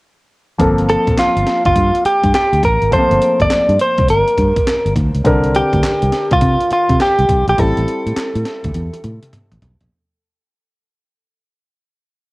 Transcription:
0.58 fingered electric bass G1, grand piano F3 A#3 C4 A4, kick, closed hi-hat
0.78 closed hi-hat
0.89 clean electric guitar A4, closed hi-hat
1.07 fingered electric bass A#1, kick, closed hi-hat
1.18 clean electric guitar F4, muted fingered electric bass stroke, snare, clap, closed hi-hat
1.36 fingered electric bass G1, closed hi-hat
1.47 snare, closed hi-hat
1.65 fingered electric bass G1, clean electric guitar F4, kick, closed hi-hat
1.76 fingered electric bass G2, kick, closed hi-hat
1.95 closed hi-hat
2.05 clean electric guitar G4, muted fingered electric bass stroke, closed hi-hat
2.24 fingered electric bass G2, kick, closed hi-hat
2.34 clean electric guitar G4, snare, clap, closed hi-hat
2.53 fingered electric bass D2, closed hi-hat
2.63 fingered electric bass A1, clean electric guitar A#4, kick, closed hi-hat
2.82 fingered electric bass G#1, closed hi-hat
2.91 grand piano F3 A3 C4 A5, clean electric guitar C5, kick, closed hi-hat
2.99 grand piano A#3
3.11 fingered electric bass G1, closed hi-hat
3.22 closed hi-hat
3.40 fingered electric bass G1, clean electric guitar D5, kick, closed hi-hat
3.50 muted fingered electric bass stroke, snare, clap, closed hi-hat
3.69 fingered electric bass G2, closed hi-hat
3.79 clean electric guitar C5, closed hi-hat
3.98 fingered electric bass C2, kick, closed hi-hat
4.08 fingered electric bass G1, clean electric guitar A#4, closed hi-hat
4.28 closed hi-hat
4.38 fingered electric bass G2, kick, closed hi-hat
4.57 kick, closed hi-hat
4.67 snare, clap, closed hi-hat
4.86 fingered electric bass G1, closed hi-hat
4.96 fingered electric bass D2, kick, closed hi-hat
5.15 fingered electric bass C#2, closed hi-hat
5.24 fingered electric bass C2, grand piano D3 C4 D4 A#4, kick, closed hi-hat
5.44 closed hi-hat
5.55 clean electric guitar G4, closed hi-hat
5.73 fingered electric bass D2, kick, closed hi-hat
5.83 muted fingered electric bass stroke, snare, clap, closed hi-hat
6.02 fingered electric bass C2, closed hi-hat
6.12 snare, closed hi-hat
6.31 fingered electric bass C2, clean electric guitar F4, kick, closed hi-hat
6.41 fingered electric bass C3, kick, closed hi-hat
6.61 closed hi-hat
6.71 clean electric guitar F4, muted fingered electric bass stroke, closed hi-hat
6.89 fingered electric bass C3, kick, closed hi-hat
7.00 clean electric guitar G4, snare, clap, closed hi-hat
7.19 fingered electric bass C2, closed hi-hat
7.29 fingered electric bass B1, kick, closed hi-hat
7.47 fingered electric bass A#1, clean electric guitar G4, closed hi-hat
7.57 fingered electric bass A1, grand piano G3 C4 E4 A4, clean electric guitar A4, kick, closed hi-hat
7.77 fingered electric bass A1, closed hi-hat
7.88 closed hi-hat
8.06 fingered electric bass A2, closed hi-hat
8.16 muted fingered electric bass stroke, snare, clap, closed hi-hat
8.35 fingered electric bass A2, closed hi-hat
8.45 snare, closed hi-hat
8.64 fingered electric bass D2, kick, closed hi-hat
8.74 fingered electric bass E2, closed hi-hat, high tom
8.93 closed hi-hat, high tom
9.04 fingered electric bass A2, closed hi-hat, mid tom
9.23 closed hi-hat, mid tom
9.33 closed hi-hat, mid tom
9.52 fingered electric bass A1, closed hi-hat, mid tom
9.62 fingered electric bass B1, closed hi-hat, floor tom
9.81 fingered electric bass A#1, closed hi-hat, floor tom

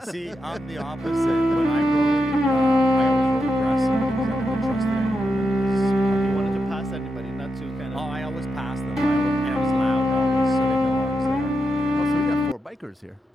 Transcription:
0.20 cello C2
1.03 horsehead fiddle E4
1.64 horsehead fiddle D4
2.34 horsehead fiddle C4
3.42 horsehead fiddle D4
3.48 horsehead fiddle C4
3.93 horsehead fiddle A3
4.01 horsehead fiddle C4
4.09 horsehead fiddle A3
4.18 horsehead fiddle C4
4.23 horsehead fiddle A3
4.31 horsehead fiddle C4
4.39 horsehead fiddle A3
4.47 horsehead fiddle C4
4.54 horsehead fiddle A3
4.62 horsehead fiddle C4
4.71 horsehead fiddle A3
5.05 horsehead fiddle G3
6.78 cello C2
8.97 horsehead fiddle D4
9.55 horsehead fiddle C4
11.25 horsehead fiddle D4

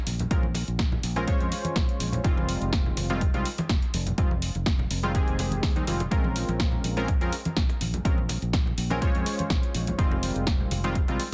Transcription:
0.06 fingered electric bass A#1, open hi-hat, high conga
0.20 closed hi-hat, low conga
0.31 fingered electric bass A#1, synth keys G#3 C4 C#4 F4 A#4, kick, closed hi-hat, muted conga
0.43 high conga
0.54 open hi-hat, muted conga
0.68 fingered electric bass A#1, closed hi-hat
0.79 kick, snare, closed hi-hat
0.92 muted conga, low conga
1.03 fingered electric bass A#1, open hi-hat
1.16 synth keys G#3 C4 C#4 F4 A#4, closed hi-hat, muted conga
1.27 synth keys G#3 C#4 F4 C5 C#5, kick, closed hi-hat
1.40 fingered electric bass F2, closed hi-hat
1.52 open hi-hat, muted conga
1.65 closed hi-hat, high conga
1.76 fingered electric bass A#1, kick, snare, closed hi-hat, muted conga
1.89 closed hi-hat
2.00 fingered electric bass A#1, open hi-hat, high conga
2.13 closed hi-hat, muted conga, low conga
2.24 fingered electric bass F1, synth keys D#3 G3 G#3 C4 F4, kick, closed hi-hat
2.37 muted conga, high conga
2.49 open hi-hat
2.62 fingered electric bass F1, closed hi-hat
2.73 kick, snare, closed hi-hat, muted conga
2.86 low conga
2.97 fingered electric bass F1, open hi-hat, muted conga
3.10 synth keys D#3 G3 G#3 C4 F4, closed hi-hat
3.21 kick, closed hi-hat
3.34 fingered electric bass C2, synth keys D#3 G3 G#3 C4 F4, closed hi-hat, muted conga
3.45 open hi-hat
3.58 closed hi-hat, muted conga, high conga
3.69 fingered electric bass F1, kick, snare, closed hi-hat
3.82 closed hi-hat
3.94 fingered electric bass F1, open hi-hat, muted conga, high conga
4.06 closed hi-hat, low conga
4.18 fingered electric bass F1, synth keys D#3 G3 G#3 C4 F4, kick, closed hi-hat, muted conga
4.31 high conga
4.42 open hi-hat
4.55 fingered electric bass F1, closed hi-hat, muted conga
4.66 kick, snare, closed hi-hat
4.79 muted conga, low conga
4.91 fingered electric bass F1, open hi-hat
5.03 synth keys D#3 G3 G#3 C4 F4, closed hi-hat
5.14 synth keys D#3 G#3 C4 G4 G#4, kick, closed hi-hat, muted conga
5.28 fingered electric bass F1, closed hi-hat
5.39 open hi-hat, muted conga
5.51 closed hi-hat, high conga
5.63 fingered electric bass D#2, kick, snare, open hi-hat
5.76 synth keys D#3 G3 G#3 C4 D#4, closed hi-hat, muted conga
5.87 fingered electric bass F1, synth keys D#3 G3 G#3 C4 F4, open hi-hat, high conga
6.00 closed hi-hat, muted conga, low conga
6.11 fingered electric bass A#1, synth keys G#3 C4 C#4 F4 A#4, kick, closed hi-hat
6.24 muted conga, high conga
6.36 open hi-hat
6.49 fingered electric bass A#1, closed hi-hat, muted conga
6.60 kick, snare, closed hi-hat
6.72 low conga
6.84 fingered electric bass A#1, open hi-hat, muted conga
6.97 synth keys G#3 C4 C#4 F4 A#4, closed hi-hat
7.08 kick, closed hi-hat, muted conga
7.21 fingered electric bass F2, synth keys G#3 C4 C#4 F4 A#4, closed hi-hat
7.33 open hi-hat
7.45 closed hi-hat, muted conga, high conga
7.57 fingered electric bass A#1, kick, snare, closed hi-hat
7.69 closed hi-hat, muted conga
7.81 fingered electric bass A#1, open hi-hat, high conga
7.94 closed hi-hat, low conga
8.05 fingered electric bass A#1, synth keys G#3 C4 C#4 F4 A#4, kick, closed hi-hat, muted conga
8.18 high conga
8.29 open hi-hat, muted conga
8.42 fingered electric bass A#1, closed hi-hat
8.53 kick, snare, closed hi-hat
8.66 muted conga, low conga
8.78 fingered electric bass A#1, open hi-hat
8.90 synth keys G#3 C4 C#4 F4 A#4, closed hi-hat, muted conga
9.01 synth keys G#3 C#4 F4 C5 C#5, kick, closed hi-hat
9.15 fingered electric bass F2, closed hi-hat
9.26 open hi-hat, muted conga
9.39 closed hi-hat, high conga
9.50 fingered electric bass A#1, kick, snare, closed hi-hat, muted conga
9.63 closed hi-hat
9.74 fingered electric bass A#1, open hi-hat, high conga
9.87 closed hi-hat, muted conga, low conga
9.98 fingered electric bass F1, synth keys D#3 G3 G#3 C4 F4, kick, closed hi-hat
10.11 muted conga, high conga
10.23 open hi-hat
10.36 fingered electric bass F1, closed hi-hat
10.47 kick, snare, closed hi-hat, muted conga
10.61 low conga
10.71 fingered electric bass F1, open hi-hat, muted conga
10.84 synth keys D#3 G3 G#3 C4 F4, closed hi-hat
10.95 kick, closed hi-hat
11.08 fingered electric bass C2, synth keys D#3 G3 G#3 C4 F4, closed hi-hat, muted conga
11.20 open hi-hat

